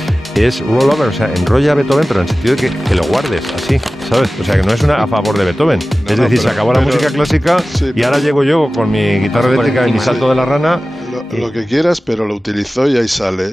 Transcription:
0.00 8.10 D#3 medium
0.00 8.09 G#3 medium
0.00 8.10 C4 medium
0.00 8.13 F4 medium
0.00 8.10 G4 medium
0.00 8.14 A#4 medium
0.00 8.14 D#5 medium
0.08 kick loud
0.25 closed hi-hat soft
0.36 kick medium
0.36 closed hi-hat medium
0.81 closed hi-hat soft
0.91 snare loud
0.91 closed hi-hat medium
1.36 closed hi-hat soft
1.47 kick loud
1.47 closed hi-hat medium
1.92 closed hi-hat soft
2.03 snare loud
2.03 closed hi-hat medium
2.30 kick medium
2.30 snare soft
2.47 closed hi-hat soft
2.58 closed hi-hat medium
2.86 kick loud
3.03 closed hi-hat soft
3.13 snare loud
3.13 closed hi-hat medium
3.58 closed hi-hat soft
3.69 kick loud
3.69 closed hi-hat medium
4.14 closed hi-hat soft
4.25 snare loud
4.25 closed hi-hat medium
4.52 kick medium
4.69 closed hi-hat soft
4.80 kick medium
4.80 closed hi-hat medium
5.25 closed hi-hat soft
5.36 snare loud
5.36 closed hi-hat medium
5.81 closed hi-hat soft
5.91 kick loud
5.91 closed hi-hat medium
6.08 closed hi-hat soft
6.36 closed hi-hat soft
6.47 snare loud
6.47 closed hi-hat medium
6.75 kick medium
6.75 snare soft
6.92 closed hi-hat soft
6.99 closed hi-hat soft
7.03 closed hi-hat medium
7.08 closed hi-hat soft
7.25 closed hi-hat soft
7.30 kick loud
7.47 closed hi-hat soft
7.58 snare loud
7.58 closed hi-hat medium
7.75 kick medium
7.75 closed hi-hat soft
8.03 closed hi-hat soft
8.13 11.12 D#3 medium
8.13 11.12 G#3 medium
8.13 11.12 C4 medium
8.13 11.12 F4 medium
8.13 snare loud
8.24 11.12 A#4 medium
8.33 11.12 D#5 medium
8.40 11.12 G5 medium

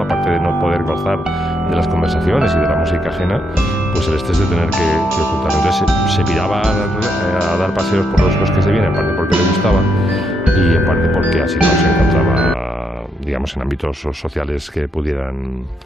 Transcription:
0.00 1.22 G1 soft
0.00 0.88 G2 soft
0.00 0.48 B3 soft
0.00 1.27 D4 soft
0.00 0.49 E6 soft
0.10 2.41 G4 soft
0.10 1.26 G5 medium
0.49 1.26 B3 soft
0.49 0.86 D6 soft
0.88 1.65 G3 soft
0.88 1.26 D6 medium
1.26 3.53 E1 soft
1.26 3.19 E2 soft
1.26 2.45 F#5 medium
1.26 2.03 E6 medium
1.65 2.79 G3 soft
2.03 3.57 B3 soft
2.03 2.42 F#6 soft
2.41 3.57 F#4 medium
2.41 3.24 E5 medium
2.41 3.18 G6 medium
2.80 3.95 G3 soft
3.18 5.49 E3 soft
3.18 3.57 E6 medium
3.57 5.84 C2 medium
3.57 5.49 C3 medium
3.57 4.30 C5 medium
3.57 4.34 D6 medium
3.57 kick medium
3.57 closed hi-hat medium
3.95 5.10 G3 soft
3.95 closed hi-hat soft
4.33 6.25 C4 soft
4.33 5.11 E6 medium
4.33 kick soft
4.33 closed hi-hat soft
4.72 6.64 E4 medium
4.72 5.49 A5 medium
4.72 closed hi-hat medium
5.11 6.26 G3 soft
5.11 5.48 D6 medium
5.11 closed hi-hat soft
5.49 7.41 E3 soft
5.49 5.87 G5 medium
5.49 5.87 D6 medium
5.49 closed hi-hat soft
5.88 8.14 C2 medium
5.88 7.79 C3 medium
5.88 7.76 G5 medium
5.88 6.64 E6 medium
5.88 kick medium
5.88 closed hi-hat medium
6.26 7.40 G3 soft
6.26 closed hi-hat soft
6.64 8.18 C4 medium
6.64 7.03 F#6 medium
6.64 kick medium
6.64 closed hi-hat soft
7.02 8.18 E4 medium
7.02 7.79 G6 medium
7.02 closed hi-hat medium
7.41 8.18 G3 soft
7.41 closed hi-hat soft
7.79 8.18 E3 medium
7.79 8.18 E6 medium
7.79 closed hi-hat soft
8.17 9.04 G1 medium
8.17 10.09 G2 medium
8.17 9.37 D5 medium
8.17 8.94 B6 medium
8.17 kick medium
8.17 crash medium
8.55 10.47 D3 medium
8.55 ride medium
8.94 11.22 G3 medium
8.94 9.33 G6 medium
8.94 ride medium
9.31 10.18 G2 medium
9.31 10.07 D4 medium
9.31 10.44 B5 medium
9.31 10.09 B6 medium
9.31 snare medium
9.31 ride medium
9.70 10.47 B3 medium
9.70 kick medium
9.70 ride medium
10.08 10.47 D4 medium
10.08 10.47 A6 medium
10.08 ride medium
10.45 11.33 E1 medium
10.45 12.37 E2 medium
10.45 11.65 B4 medium
10.45 11.23 G6 medium
10.45 kick medium
10.45 ride medium
10.83 12.54 B2 medium
10.83 ride medium
11.23 12.54 E3 medium
11.23 11.62 A6 medium
11.23 ride medium
11.60 12.47 E2 medium
11.60 12.36 B3 medium
11.60 12.54 G5 medium
11.60 12.38 G6 medium
11.60 snare medium
11.60 ride medium
11.99 12.54 G3 medium
11.99 kick medium
11.99 ride medium
12.37 12.54 B3 medium
12.37 12.54 F#6 medium
12.37 ride medium

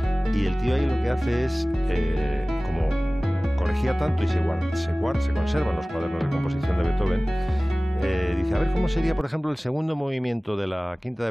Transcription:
0.03 0.65 F#1 loud
0.03 0.24 F#3 medium
0.03 0.23 F#4 medium
0.25 0.45 A3 medium
0.25 0.45 A4 medium
0.46 0.77 F#3 medium
0.46 0.76 F#4 medium
0.68 1.70 C#2 loud
0.78 0.89 E3 medium
0.78 0.88 E4 medium
0.89 1.19 F#3 medium
0.89 1.19 F#4 medium
1.21 1.31 C#4 medium
1.21 1.31 C#5 medium
1.32 1.72 E3 medium
1.32 1.72 E4 medium
1.74 2.76 F#1 loud
1.74 1.94 F#3 medium
1.74 1.94 F#4 medium
1.95 2.15 A3 medium
1.95 2.15 A4 medium
2.16 2.47 F#3 medium
2.16 2.46 F#4 medium
2.48 2.59 E3 medium
2.48 2.58 E4 medium
2.59 2.90 F#3 medium
2.59 2.89 F#4 medium
2.80 3.21 F#1 loud
2.91 3.21 C#4 medium
2.91 3.21 C#5 medium
3.23 3.43 F#2 loud
3.23 3.43 E3 medium
3.23 3.43 E4 medium
3.44 4.05 C#2 loud
3.44 3.64 C#4 medium
3.44 3.64 C#5 medium
3.65 3.86 G#3 medium
3.65 3.85 G#4 medium
3.86 4.17 F#3 medium
3.86 4.17 F#4 medium
4.08 5.10 E2 loud
4.18 4.29 E3 medium
4.18 4.28 E4 medium
4.29 4.60 F#3 medium
4.29 4.59 F#4 medium
4.61 4.71 C#4 medium
4.61 4.71 C#5 medium
4.72 5.12 E3 medium
4.72 5.12 E4 medium
5.14 5.76 C#2 loud
5.14 5.34 C#4 medium
5.14 5.34 C#5 medium
5.35 5.56 G#3 medium
5.35 5.55 G#4 medium
5.57 5.87 F#3 medium
5.57 5.87 F#4 medium
5.89 5.99 E3 medium
5.89 5.99 E4 medium
6.00 6.30 F#3 medium
6.00 6.30 F#4 medium
6.21 6.62 C#3 loud
6.31 6.61 C#4 medium
6.31 6.62 C#5 medium
6.63 6.84 C#2 loud
6.63 6.83 E3 medium
6.63 6.83 E4 medium
6.84 7.46 F#1 loud
6.84 7.04 F#3 medium
6.84 7.04 F#4 medium
7.06 7.26 A3 medium
7.06 7.26 A4 medium
7.27 7.58 F#3 medium
7.27 7.57 F#4 medium
7.48 8.51 C#2 loud
7.59 7.69 E3 medium
7.59 7.69 E4 medium
7.70 8.00 F#3 medium
7.70 8.00 F#4 medium
8.02 8.12 C#4 medium
8.02 8.12 C#5 medium
8.12 8.53 E3 medium
8.12 8.52 E4 medium
8.55 9.21 F#1 loud
8.55 8.75 F#3 medium
8.55 8.74 F#4 medium
8.76 8.96 A3 medium
8.76 8.96 A4 medium
8.97 9.21 F#3 medium
8.97 9.21 F#4 medium

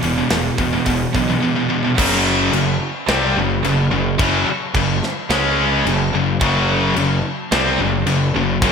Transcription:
0.03 0.22 E1 medium
0.03 0.17 E2 medium
0.03 0.17 B2 medium
0.03 open hi-hat medium
0.18 0.30 E2 medium
0.18 0.31 B2 medium
0.30 0.50 E1 medium
0.30 0.56 E2 medium
0.30 0.56 B2 medium
0.30 snare loud
0.30 open hi-hat medium
0.58 0.78 E1 medium
0.58 0.72 E2 medium
0.58 0.72 B2 medium
0.58 kick medium
0.58 open hi-hat medium
0.73 0.85 E2 medium
0.73 0.86 B2 medium
0.86 1.06 E1 medium
0.86 1.11 E2 medium
0.86 1.11 B2 medium
0.86 kick medium
0.86 open hi-hat medium
1.15 1.34 B1 medium
1.15 1.29 E2 medium
1.15 1.29 B2 medium
1.15 kick medium
1.15 open hi-hat soft
1.30 1.41 E2 medium
1.30 1.42 B2 medium
1.42 1.55 E2 medium
1.42 1.55 B2 medium
1.56 1.69 E2 medium
1.56 1.69 B2 medium
1.70 1.83 E2 medium
1.70 1.83 B2 medium
1.85 1.98 E2 medium
1.85 1.98 B2 medium
1.96 2.50 F#1 loud
1.96 2.52 F#2 loud
1.96 2.53 C#3 medium
1.96 2.51 F#3 loud
1.96 kick loud
1.96 crash loud
1.96 crash medium
2.00 2.53 F#3 loud
2.53 2.79 F#1 medium
2.53 2.75 F#2 medium
2.53 2.76 C#3 medium
2.53 crash medium
3.08 3.34 C2 loud
3.08 3.36 C3 loud
3.08 3.36 G3 loud
3.08 3.36 C4 loud
3.08 snare loud
3.08 crash medium
3.36 3.62 F#1 medium
3.36 3.59 F#2 medium
3.36 3.59 C#3 medium
3.64 3.90 F#1 medium
3.64 3.87 F#2 medium
3.64 3.87 C#3 medium
3.64 crash medium
3.91 4.18 F#1 medium
3.91 4.14 F#2 medium
3.91 4.14 C#3 medium
4.18 4.45 F#1 loud
4.18 4.46 F#2 loud
4.18 4.46 C#3 loud
4.18 4.47 F#3 loud
4.18 kick loud
4.18 crash medium
4.46 muted picked electric bass stroke soft
4.46 muted distorted electric guitar stroke medium
4.75 5.00 F#1 medium
4.75 4.98 F#2 medium
4.75 4.98 C#3 medium
4.75 kick medium
4.75 crash medium
5.03 snare soft
5.30 5.81 C#2 loud
5.30 5.85 C#3 loud
5.30 5.85 G#3 loud
5.30 5.86 C#4 loud
5.30 snare loud
5.30 crash medium
5.85 6.11 F#1 medium
5.85 6.09 F#2 medium
5.85 6.09 C#3 medium
5.85 crash medium
6.14 6.39 F#1 medium
6.14 6.36 F#2 medium
6.14 6.36 C#3 medium
6.41 6.92 F#1 loud
6.41 6.96 F#2 loud
6.41 6.96 C#3 loud
6.41 6.96 F#3 loud
6.41 kick loud
6.41 crash medium
6.96 7.22 F#1 medium
6.96 7.19 F#2 medium
6.96 7.19 C#3 medium
6.96 crash medium
7.52 7.78 C2 medium
7.52 7.79 C3 loud
7.52 7.79 G3 loud
7.52 7.79 C4 loud
7.52 snare loud
7.52 crash medium
7.79 8.05 F#1 medium
7.79 8.02 F#2 medium
7.79 8.02 C#3 medium
8.06 8.32 F#1 medium
8.06 8.29 F#2 medium
8.06 8.29 C#3 medium
8.06 crash medium
8.35 8.60 F#1 medium
8.35 8.57 F#2 medium
8.35 8.57 C#3 medium
8.62 8.71 F#1 loud
8.62 8.71 F#2 loud
8.62 8.71 C#3 loud
8.62 8.71 F#3 loud
8.62 kick loud
8.62 crash medium

